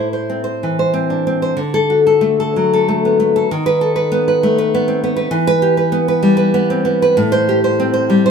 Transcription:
Already playing: A2 E4
0.13 C5
0.30 C4
0.44 C5
0.63 E3
0.79 C5
0.94 C4
1.10 D4
1.27 C4
1.42 C5
1.57 D3
1.74 A4
1.90 F#4
2.07 A4
2.21 A3
2.40 A4
2.56 F#3
2.73 A4
2.88 A3
3.05 B3
3.20 A3
3.36 A4
3.51 D#3
3.66 B4
3.81 A4
3.96 B4
4.12 B3
4.28 B4
4.43 A3
4.58 B4
4.74 B3
4.88 C4
5.04 B3
5.16 B4
5.31 E3
5.47 B4
5.62 G4
5.77 B4
5.92 B3
6.08 B4
6.23 G3
6.37 B4
6.54 B3
6.70 C4
6.85 B3
7.02 B4
7.17 A2
7.32 C5
7.49 G4
7.64 C5
7.80 C4
7.94 C5
8.10 G3
8.26 C5

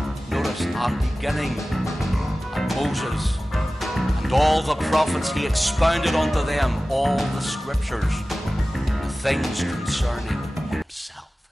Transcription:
Already playing: C#2
0.00 muted clean electric guitar stroke, muted conga, high conga, shaker
0.15 muted clean electric guitar stroke, open hi-hat, ride, shaker
0.31 D#2 B3 F4 G#4 D#5, shaker
0.44 snare, clap, hi-hat pedal, ride, high conga, shaker
0.59 F2, muted clean electric guitar stroke, muted conga, shaker
0.72 B3 F4 G#4 D#5, ride, high conga, low conga, shaker
0.87 C#2, muted clean electric guitar stroke, shaker
1.00 muted clean electric guitar stroke, kick, snare, shaker
1.15 muted slap bass stroke, muted clean electric guitar stroke, muted conga, shaker
1.28 G#1 B3 F4 G#4 D#5, snare, shaker
1.43 muted clean electric guitar stroke, snare, high conga, shaker
1.57 muted slap bass stroke, muted clean electric guitar stroke, snare, muted conga, shaker
1.71 B1, muted clean electric guitar stroke, muted conga, high conga, low conga, shaker
1.84 B3 F4 G#4 D#5, snare, high conga, low conga, shaker
2.00 F#1, muted clean electric guitar stroke, snare, shaker
2.13 G#1 C4 F#4 A#4 D#5, kick, splash, shaker
2.27 muted clean electric guitar stroke, muted conga, high conga, shaker
2.40 F#4 B4, muted clean electric guitar stroke, ride, shaker
2.54 B1 F#3 C4 D#4 F#4 A#4 C5 D#5, shaker
2.68 snare, clap, ride, muted conga, high conga, shaker
2.83 C2, muted clean electric guitar stroke, muted conga, shaker
2.96 C4 F#4 A#4 B4 D#5, ride, high conga, low conga, shaker
3.11 G#1, muted clean electric guitar stroke, shaker
3.24 muted clean electric guitar stroke, kick, ride, muted conga, shaker
3.38 muted clean electric guitar stroke, muted slap bass stroke, muted conga, shaker
3.51 G#1 F#3 C4 D#4 F#4 A#4 C5 D#5, kick, open hi-hat, ride, shaker
3.66 muted clean electric guitar stroke, high conga, shaker
3.80 F#4 B4, muted clean electric guitar stroke, muted slap bass stroke, snare, clap, hi-hat pedal, ride, muted conga, shaker
3.94 B1, muted clean electric guitar stroke, muted conga, high conga, low conga, shaker
4.06 C4 F#4 A#4 D#5, kick, open hi-hat, ride, high conga, low conga, shaker
4.22 C2, muted clean electric guitar stroke, shaker
4.35 C#2 C#4 F4 B4 D#5, kick, hi-hat pedal, ride, shaker
4.39 muted conga
4.50 muted clean electric guitar stroke, high conga, shaker
4.64 G#3 F4 C#5, muted clean electric guitar stroke, ride, shaker
4.78 D#2 B3 C#4 F4 G#4 B4 D#5, shaker
4.93 snare, clap, ride, high conga, shaker
5.07 F2, muted clean electric guitar stroke, muted conga, shaker
5.20 G#3 C#4 F4 B4 C#5 D#5, ride, high conga, low conga, shaker
5.36 C#2, muted clean electric guitar stroke, ride, shaker
5.49 B3 G#4 D#5, muted clean electric guitar stroke, kick, ride, muted conga, shaker
5.63 G#3 F4 B4, muted clean electric guitar stroke, muted slap bass stroke, muted conga, shaker
5.76 C#2 C#4 F4 B4 D#5, kick, open hi-hat, ride, shaker
5.91 G#3 F4 C#5, muted clean electric guitar stroke, high conga, shaker
6.05 D#2, muted clean electric guitar stroke, snare, clap, hi-hat pedal, ride, muted conga, shaker
6.20 B3 G#4 D#5, muted clean electric guitar stroke, high conga, low conga, shaker
6.33 C#4 F4 B4 D#5, kick, open hi-hat, ride, high conga, low conga, shaker
6.48 muted clean electric guitar stroke, shaker
6.61 G#1 C4 F#4 A#4 D#5, kick, hi-hat pedal, ride, shaker
6.75 muted clean electric guitar stroke, muted conga, high conga, shaker
6.89 muted clean electric guitar stroke, ride, shaker
7.04 B1 C4 F#4 A#4 D#5, shaker
7.17 C2, snare, clap, ride, muted conga, high conga, shaker
7.32 muted clean electric guitar stroke, muted conga, shaker
7.45 C4 F#4 A#4 D#5, ride, high conga, low conga, shaker
7.60 muted clean electric guitar stroke, ride, shaker
7.73 muted clean electric guitar stroke, kick, ride, muted conga, shaker
7.88 muted clean electric guitar stroke, muted slap bass stroke, muted conga, shaker
8.01 G#1 C4 F#4 A#4 D#5, kick, open hi-hat, ride, shaker
8.16 muted clean electric guitar stroke, high conga, shaker
8.29 muted clean electric guitar stroke, muted slap bass stroke, snare, clap, hi-hat pedal, ride, shaker
8.45 G#1, muted clean electric guitar stroke, muted conga, high conga, low conga, shaker
8.58 C4 F#4 A#4 D#5, kick, open hi-hat, ride, high conga, low conga, shaker
8.74 C2, muted clean electric guitar stroke, shaker
8.87 C#2 B3 F4 G#4 D#5, kick, hi-hat pedal, ride, muted conga, shaker
9.00 muted clean electric guitar stroke, high conga, shaker
9.15 muted clean electric guitar stroke, open hi-hat, ride, shaker
9.28 D#2 B3 F4 G#4 D#5, shaker
9.43 snare, clap, hi-hat pedal, ride, muted conga, high conga, shaker
9.58 F2, muted clean electric guitar stroke, shaker
9.70 B3 F4 G#4 D#5, ride, high conga, low conga, shaker
9.86 C#2, muted clean electric guitar stroke, shaker
9.99 muted clean electric guitar stroke, kick, snare, muted conga, shaker
10.14 muted clean electric guitar stroke, muted slap bass stroke, snare, muted conga, shaker
10.27 C#2 B3 F4 G#4 D#5, shaker
10.42 muted clean electric guitar stroke, high tom, high conga, shaker
10.56 muted clean electric guitar stroke, muted slap bass stroke, mid tom, muted conga, shaker
10.70 D#2, muted clean electric guitar stroke, muted conga, high conga, low conga, shaker

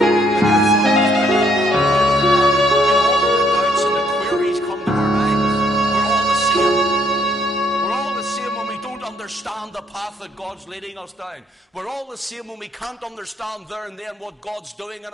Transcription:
Already playing: G#2 C#4
0.01 F4 G#4
0.42 G#2 G#5
0.84 C4 D#5
0.96 F5
1.04 D#5
1.15 F5
1.23 D#5
1.29 F#4 G#4 F5
1.42 D#5
1.74 C#2 C#5
2.22 F4
2.71 G#4
3.23 A#4
3.77 G#4
4.31 F4
4.85 C#2 G#2 C#5
6.55 F4 G#4 C#5

